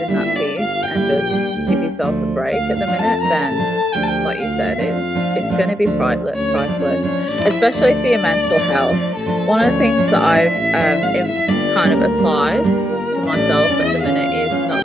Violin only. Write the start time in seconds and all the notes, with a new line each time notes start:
0.11 E5
0.35 D5
0.59 F5
0.83 G5
2.52 F5
2.75 F5
2.98 A5
3.23 A#5
3.45 A5
3.93 G5
4.03 G5 A5
4.41 F5
4.66 E5
4.90 F5
6.34 C#5
6.58 D5
6.82 C#5
7.05 C#5
7.28 D5
7.50 E5
7.74 D5
9.15 A4
9.61 C#5
10.08 D5
10.32 E5
11.03 F5
11.25 E5
11.48 D5
11.94 A#4
12.87 A#4
13.27 E5
13.33 D5
13.80 E5
14.02 F5
14.71 G5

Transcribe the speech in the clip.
in that peace and just give yourself a break at the minute, then like you said, it's it's going to be priceless, especially for your mental health. One of the things that I've um, in, kind of applied to myself at the minute is not